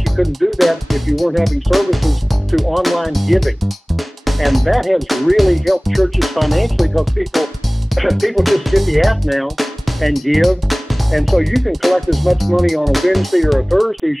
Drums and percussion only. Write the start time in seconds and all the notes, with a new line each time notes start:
0.06 kick, closed hi-hat, tambourine
0.25 closed hi-hat
0.35 closed hi-hat
0.53 closed hi-hat
0.62 snare, clap, closed hi-hat, tambourine
0.81 closed hi-hat
0.90 kick, snare, open hi-hat, tambourine
1.09 closed hi-hat
1.18 closed hi-hat, tambourine
1.37 closed hi-hat
1.46 kick, closed hi-hat, tambourine
1.65 closed hi-hat
1.74 snare, clap, closed hi-hat, tambourine
1.93 kick, snare, closed hi-hat
2.02 kick, open hi-hat, tambourine
2.21 closed hi-hat
2.30 kick, closed hi-hat, tambourine
2.49 closed hi-hat
2.58 kick, closed hi-hat
2.77 closed hi-hat
2.86 snare, clap, closed hi-hat, tambourine
3.05 closed hi-hat
3.15 open hi-hat, tambourine
3.33 kick, closed hi-hat
3.42 kick, closed hi-hat, tambourine
3.61 closed hi-hat
3.71 closed hi-hat, tambourine
3.89 closed hi-hat
3.99 snare, closed hi-hat
4.17 closed hi-hat
4.27 snare, open hi-hat
4.45 snare, closed hi-hat
4.55 kick, closed hi-hat, tambourine
4.73 closed hi-hat
4.83 closed hi-hat
5.01 closed hi-hat
5.10 snare, clap, closed hi-hat, tambourine
5.30 closed hi-hat
5.39 kick, snare, open hi-hat, tambourine
5.57 closed hi-hat
5.67 closed hi-hat, tambourine
5.85 closed hi-hat
5.95 kick, closed hi-hat, tambourine
6.13 closed hi-hat
6.22 snare, clap, closed hi-hat, tambourine
6.41 kick, snare, closed hi-hat
6.51 kick, open hi-hat, tambourine
6.69 closed hi-hat
6.79 kick, closed hi-hat, tambourine
6.98 closed hi-hat
7.07 kick, closed hi-hat
7.26 closed hi-hat
7.35 snare, clap, closed hi-hat, tambourine
7.54 closed hi-hat
7.64 open hi-hat, tambourine
7.82 closed hi-hat
7.91 kick, closed hi-hat, tambourine
8.10 closed hi-hat
8.20 closed hi-hat, tambourine
8.38 closed hi-hat
8.47 snare, clap, closed hi-hat, tambourine
8.66 kick, snare, closed hi-hat
8.76 open hi-hat, tambourine
8.94 closed hi-hat
9.04 kick, closed hi-hat, tambourine
9.22 closed hi-hat
9.32 closed hi-hat
9.50 closed hi-hat
9.59 snare, clap, closed hi-hat, tambourine
9.78 closed hi-hat
9.88 kick, snare, open hi-hat, tambourine
10.06 closed hi-hat
10.16 closed hi-hat, tambourine
10.34 closed hi-hat
10.44 kick, closed hi-hat, tambourine
10.62 closed hi-hat
10.71 snare, clap, closed hi-hat, tambourine
10.90 kick, snare, closed hi-hat
11.00 kick, open hi-hat, tambourine
11.18 closed hi-hat
11.28 kick, closed hi-hat, tambourine
11.46 closed hi-hat
11.56 kick, closed hi-hat
11.75 closed hi-hat
11.84 snare, clap, closed hi-hat, tambourine
12.03 closed hi-hat
12.12 open hi-hat, tambourine
12.30 kick, closed hi-hat
12.40 closed hi-hat, tambourine
12.59 closed hi-hat
12.69 closed hi-hat, tambourine
12.87 closed hi-hat
12.95 snare, clap, closed hi-hat, tambourine
13.15 snare, closed hi-hat
13.24 open hi-hat, tambourine
13.42 closed hi-hat
13.52 kick, closed hi-hat
13.71 closed hi-hat
13.80 closed hi-hat